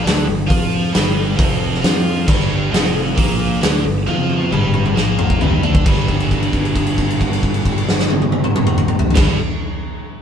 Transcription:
0.03 fingered electric bass D2, overdriven electric guitar D3 D4
0.07 snare, open hi-hat
0.25 fingered electric bass G1, overdriven electric guitar G2
0.47 fingered electric bass F2, overdriven electric guitar F3 F4, kick
0.51 open hi-hat
0.92 fingered electric bass G1, overdriven electric guitar G2 G3, snare, open hi-hat
1.36 fingered electric bass F1, overdriven electric guitar F2 F3, kick
1.40 open hi-hat
1.74 snare
1.81 fingered electric bass F2, overdriven electric guitar F3 F4, snare, open hi-hat
2.27 fingered electric bass G1, overdriven electric guitar G2 G3, kick, crash
2.71 fingered electric bass F1, overdriven electric guitar F2 F3, snare, open hi-hat
2.85 snare
3.15 fingered electric bass A#1, overdriven electric guitar A#2 A#3, kick, open hi-hat
3.61 fingered electric bass D2, overdriven electric guitar D3 D4, snare, open hi-hat
3.84 fingered electric bass G1, overdriven electric guitar G2
4.07 fingered electric bass F2, overdriven electric guitar F3 F4, high tom
4.30 high tom
4.41 high tom
4.51 fingered electric bass G1, overdriven electric guitar G2 G3, mid tom
4.74 mid tom
4.86 mid tom
4.95 fingered electric bass A#1, overdriven electric guitar A#2 A#3, snare
5.19 mid tom
5.30 kick
5.41 fingered electric bass G1, overdriven electric guitar G2 G3, floor tom
5.63 fingered electric bass D2, overdriven electric guitar D3 D4, floor tom
5.75 kick
5.84 fingered electric bass G1, overdriven electric guitar G2 D3, kick, crash
5.88 overdriven electric guitar G3
6.08 kick, crash
6.20 crash
6.31 kick, crash
6.43 crash
6.53 kick, crash
6.65 crash
6.76 kick, crash
6.86 crash
6.98 kick, crash
7.10 crash
7.21 kick, crash
7.33 crash
7.43 kick, crash
7.54 crash
7.66 kick, crash
7.78 crash
7.89 snare
7.99 snare
8.10 high tom
8.22 high tom
8.32 high tom
8.44 mid tom
8.56 mid tom
8.67 mid tom
8.78 mid tom
8.88 mid tom
8.99 floor tom
9.10 floor tom
9.15 fingered electric bass G1, overdriven electric guitar G2 D3, kick, snare, crash
9.19 overdriven electric guitar G3

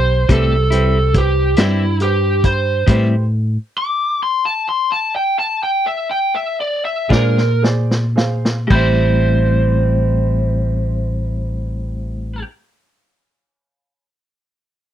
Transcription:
Already playing: fingered electric bass B1, upright piano G4 C5 B5, lead electric guitar C5
0.29 fingered electric bass C2, clean electric guitar A2 G3 C4 E4, upright piano G4 B4 C5, lead electric guitar A4, kick, closed hi-hat
0.70 clean electric guitar G3 C4 E4, upright piano G4 B4 C5, closed hi-hat
1.14 upright piano G4 B4 C5, lead electric guitar G4, kick, closed hi-hat
1.56 fingered electric bass G2, clean electric guitar C4 E4, upright piano G4 B4 D5, snare, closed hi-hat
1.61 clean electric guitar G3, lead electric guitar E4
2.00 upright piano G4 B4 C5, lead electric guitar G4, closed hi-hat
2.44 upright piano G4 C5 B5, lead electric guitar C5, kick, closed hi-hat
2.87 clean electric guitar A2 G3 C4 E4, fingered electric bass A2, upright piano G4 B4 C5, kick, closed hi-hat, crash
3.78 lead electric guitar D6
4.23 lead electric guitar C6
4.45 lead electric guitar A5
4.69 lead electric guitar C6
4.92 lead electric guitar A5
5.16 lead electric guitar G5
5.39 lead electric guitar A5
5.63 lead electric guitar G5
5.87 lead electric guitar E5
6.11 lead electric guitar G5
6.35 lead electric guitar E5
6.61 lead electric guitar D5
6.85 lead electric guitar E5
7.09 fingered electric bass A#2, clean electric guitar G#3 D4 F4, upright piano G#4 C5 D5, lead electric guitar A#4, kick, snare
7.38 snare
7.62 upright piano G#4 C5 D5, snare
7.91 snare
8.16 upright piano G#4 C5 F5, snare
8.45 snare
8.67 fingered electric bass A1, clean electric guitar A2 G3, upright piano G4 B5, kick, crash
8.72 clean electric guitar C4 E4, lead electric guitar C5, upright piano C5

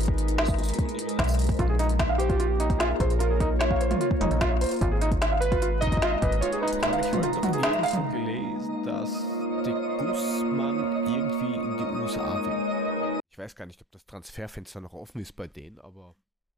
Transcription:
Already playing: fm bass G#1, ambient pad G#3 D#4 A#4 B4
0.01 closed hi-hat
0.03 closed hi-hat
0.06 kick, closed hi-hat
0.18 closed hi-hat
0.28 closed hi-hat
0.38 snare
0.48 kick
0.58 closed hi-hat
0.64 closed hi-hat
0.69 closed hi-hat
0.74 closed hi-hat
0.79 kick, closed hi-hat
0.89 closed hi-hat
0.99 closed hi-hat
1.09 closed hi-hat
1.19 fm bass B1, kick, snare, closed hi-hat
1.24 closed hi-hat
1.29 closed hi-hat
1.34 closed hi-hat
1.39 closed hi-hat
1.42 closed hi-hat
1.44 closed hi-hat
1.47 closed hi-hat
1.49 kick, closed hi-hat
1.52 closed hi-hat
1.54 closed hi-hat
1.57 fm bass A#1, felt piano F4, kick, closed hi-hat
1.59 ambient pad A#3, closed hi-hat
1.69 felt piano G#4
1.79 felt piano D#4, closed hi-hat
1.89 ambient pad F4, closed hi-hat
1.99 kick, snare, closed hi-hat
2.05 ambient pad C#5
2.09 felt piano F5
2.14 synth keys G4, ambient pad A#4
2.20 felt piano C5, closed hi-hat
2.30 felt piano F4, kick, closed hi-hat
2.40 felt piano F4, closed hi-hat
2.60 felt piano D#4, closed hi-hat
2.70 felt piano D#4, kick, closed hi-hat
2.78 felt piano F4, synth keys G#4, snare, closed hi-hat
3.00 fm bass A#1, felt piano C5, kick, closed hi-hat
3.10 closed hi-hat
3.19 felt piano F4, synth keys A#4, closed hi-hat
3.30 felt piano G#4
3.40 felt piano D#4, kick, closed hi-hat
3.59 synth keys C#5, snare, closed hi-hat
3.71 felt piano F5, kick
3.81 felt piano C5, closed hi-hat
3.91 felt piano F4, closed hi-hat, mid tom
4.01 felt piano F4, closed hi-hat
4.11 kick
4.21 fm bass F1, felt piano D#4, closed hi-hat, mid tom
4.31 fm bass A#1, felt piano D#4, closed hi-hat
4.41 felt piano F4, kick, snare, closed hi-hat
4.61 felt piano C5, closed hi-hat
4.64 closed hi-hat
4.66 closed hi-hat
4.69 closed hi-hat
4.71 closed hi-hat
4.76 closed hi-hat
4.79 closed hi-hat
4.81 fm bass G#1, ambient pad G#3, felt piano F4, kick, closed hi-hat
4.91 felt piano G#4
5.01 felt piano D#4, closed hi-hat
5.12 kick, closed hi-hat
5.22 snare, closed hi-hat
5.32 felt piano F5
5.40 ambient pad D#4, synth keys B4, felt piano B4, closed hi-hat
5.52 felt piano F4, kick, closed hi-hat
5.62 felt piano F4, ambient pad A#5, closed hi-hat
5.81 felt piano D#4, synth keys D#5, kick, closed hi-hat
5.85 ambient pad B4, kick
5.92 felt piano D#4, kick, closed hi-hat
5.97 kick
6.02 felt piano F4, snare, closed hi-hat
6.22 fm bass G#1, felt piano B4, kick, closed hi-hat
6.32 closed hi-hat
6.41 felt piano F4, synth keys C#5, closed hi-hat
6.53 felt piano G#4, closed hi-hat
6.61 felt piano D#4, synth keys B4
6.68 closed hi-hat
6.73 closed hi-hat
6.83 snare, closed hi-hat
6.93 felt piano F5, closed hi-hat
7.03 felt piano B4, closed hi-hat
7.13 felt piano F4, closed hi-hat, mid tom
7.23 felt piano F4, closed hi-hat
7.33 closed hi-hat
7.43 felt piano F#4, closed hi-hat, mid tom
7.53 felt piano G#4, closed hi-hat
7.63 felt piano G#4, snare, closed hi-hat
7.73 closed hi-hat
7.83 felt piano F5, closed hi-hat
7.86 closed hi-hat
7.88 closed hi-hat
7.91 closed hi-hat
7.93 closed hi-hat, mid tom
8.03 ambient pad A#3, synth texture D#5
8.56 ambient pad F4
8.77 ambient pad C5 C#5
11.26 ambient pad G#3
11.39 ambient pad D#4 A#4
12.47 ambient pad B4

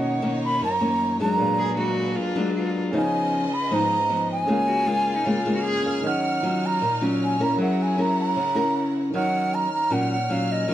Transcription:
Already playing: nylon-string guitar B2 D#3 A#3 C#4, violin section D#4 A#4 C#5, grand piano F#4 A#4 C#5 D#5, flute F#5
0.22 nylon-string guitar D#3 A#3 C#4
0.45 flute B5
0.61 nylon-string guitar F#2, flute A#5
0.80 nylon-string guitar D#3 A#3 C#4
1.20 nylon-string guitar F#3 G#3 D4, flute A#5
1.36 nylon-string guitar A#2, grand piano A#3 D4 G#4 B4, violin section A#3 D4 G#4 B4
1.41 grand piano D5 F5
1.58 cello G#4
1.77 nylon-string guitar F#3 G#3 D4, cello F#4
2.16 cello F4
2.36 nylon-string guitar F#3 G#3 D4
2.56 cello F4
2.91 nylon-string guitar C#3 F3 B3 D#4, grand piano C#4 G#4 B4, violin section C#4 F4 B4 D#5
2.95 grand piano D#5 F5, flute G#5
3.54 flute B5
3.71 nylon-string guitar G#2 F3 B3 D#4, flute A#5
4.09 nylon-string guitar F3 B3 D#4
4.31 flute G#5
4.45 nylon-string guitar C#3 G#3 A#3 F4, violin section A#3 G#4 F6, grand piano C#4 G#4 A#4
4.50 grand piano C#5 F5
4.68 cello F#4
4.87 nylon-string guitar G#3 A#3 F4, cello F4
5.16 cello D#4
5.25 nylon-string guitar C#3 G#3 A#3 F4, cello F4
5.45 nylon-string guitar G#3 A#3 F4
5.55 cello F#4
5.64 cello G#4
5.82 grand piano C#4 G#4 A#4 C#5 F5
6.01 grand piano D#3 A#4, nylon-string guitar D#3 F#3 C#4, violin section D#4 C#5
6.05 grand piano C#5 F6, flute F#5
6.43 nylon-string guitar F#3 C#4 F4
6.66 flute A#5
6.81 nylon-string guitar A#2
7.01 nylon-string guitar F#3 C#4 F4
7.24 flute G#5
7.40 nylon-string guitar C#4 E4 A#4, flute A#5
7.56 grand piano F#3 G#4 A#4, nylon-string guitar F#3, violin section E4 A#4 F#5
7.60 grand piano C#5 E5, flute F#5
7.82 flute G#5
7.98 nylon-string guitar C#4 E4 A#4, flute A#5
8.20 flute A#5
8.36 nylon-string guitar C#3
8.55 nylon-string guitar C#4 E4 A#4
9.10 grand piano D#3 A#4, nylon-string guitar D#3 F#3
9.14 nylon-string guitar C#4, violin section C#4 C#5 F6, grand piano C#5 F6, flute F#5
9.55 flute A#5
9.73 flute A#5
9.90 nylon-string guitar A#2 F#3 C#4 F4, flute F#5
10.12 flute F#5
10.30 nylon-string guitar F#3 C#4 F4, flute F5
10.52 flute D#5
10.68 nylon-string guitar D#3 F#3 C#4 F4

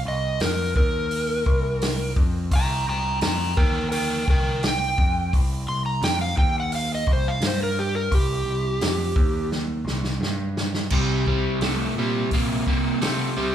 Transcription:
0.05 picked electric bass C2, electric slide guitar D#5
0.40 picked electric bass F2, electric slide guitar A#4, snare, open hi-hat
0.76 picked electric bass D#2, electric slide guitar A#4, kick
1.11 open hi-hat
1.46 picked electric bass C2, kick
1.81 snare, open hi-hat
2.16 picked electric bass F2, kick
2.51 picked electric bass C2, electric slide guitar G5, kick, open hi-hat
2.55 electric slide guitar A#5
2.88 picked electric bass C2, electric slide guitar G5 A#5
3.21 picked electric bass F2, electric slide guitar G5 A#5, snare, open hi-hat
3.57 picked electric bass D#2, electric slide guitar A#4 G5, kick
3.92 electric slide guitar A#4 G5, open hi-hat
4.28 picked electric bass C2, electric slide guitar A#4 G5, kick
4.63 snare, open hi-hat
4.67 electric slide guitar G5
4.98 picked electric bass F2, kick
5.33 picked electric bass C2, kick, open hi-hat
5.69 picked electric bass C2, electric slide guitar C6
5.86 electric slide guitar A#5
6.02 picked electric bass F2, electric slide guitar G5, snare, open hi-hat
6.21 electric slide guitar F5
6.36 picked electric bass D#2, electric slide guitar G5, kick
6.60 electric slide guitar F#5
6.72 electric slide guitar F5, open hi-hat
6.95 electric slide guitar D#5
7.07 picked electric bass C2, kick
7.13 electric slide guitar C5
7.28 electric slide guitar F5
7.41 picked electric bass G2, snare, open hi-hat
7.47 electric slide guitar C5
7.63 electric slide guitar A#4
7.79 electric slide guitar G4
7.95 electric slide guitar A#4
8.11 picked electric bass C2, electric slide guitar G4, kick, open hi-hat
8.45 picked electric bass C2
8.81 picked electric bass F2, snare, open hi-hat
9.16 picked electric bass D#2, kick
9.52 snare
9.85 picked electric bass C2, snare
10.04 snare
10.21 picked electric bass G2, snare
10.57 snare
10.74 snare
10.90 picked electric bass C2, overdriven electric guitar C3 G3, kick, crash
11.26 overdriven electric guitar C3 G3, kick
11.60 picked electric bass C2, overdriven electric guitar C3, snare, open hi-hat
11.64 overdriven electric guitar A3
11.96 picked electric bass A#2, overdriven electric guitar C3 G3
12.31 picked electric bass A#1, overdriven electric guitar C3 A#3, kick, open hi-hat
12.67 picked electric bass C2, overdriven electric guitar C3 A#3, kick
13.01 picked electric bass C3, overdriven electric guitar C3 A3, snare, open hi-hat
13.37 picked electric bass C2, overdriven electric guitar C3 G3

